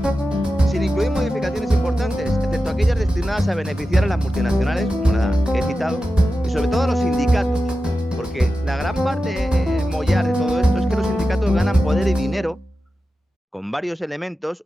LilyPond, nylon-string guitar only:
\new Staff \with { instrumentName = "Nylon-string guitar" } { \time 4/4 \key c \major \tempo 4 = 108 << { <g a e'>8 <g a e'>8. <g a e'>8. <a c' f'>16 r16 <a c' f'>8 <a c' f'>8 r16 <f c' d'>16~ | <f c' d'>8 <f c' d'>8 r16 <f c' d'>4 r16 <f c' d'>8 <f c' d'>8. <g b e'>16~ | <g b e'>8 <g b e'>8. <g b e'>8. <e a c'>16 r16 <e a c'>8 <e a c'>8 r16 <b d' aes'>16~ | <b d' aes'>8 <b d' gis'>8 r16 <b d' gis'>8. <a cis' g'>16 r16 <a cis' g'>8 <a cis' g'>8. <c' d' a'>16~ |
<c' d' a'>8 <c' d' a'>8 r16 <c' d' a'>8. <f b d'>8 <f b d'>8 <f b d'>8 r16 <g b e'>16~ | <g b e'>8 <g b e'>8. <g e'>4 r4. r16 | } \\ { cis4 cis4 d4 a,4 | g,4 d4 g,4 d4 | c4 g,4 f,4 c4 | e4 b,4 e4 e4 |
fis4 fis4 g,4 d4 | c4 g,4 r2 | } >> }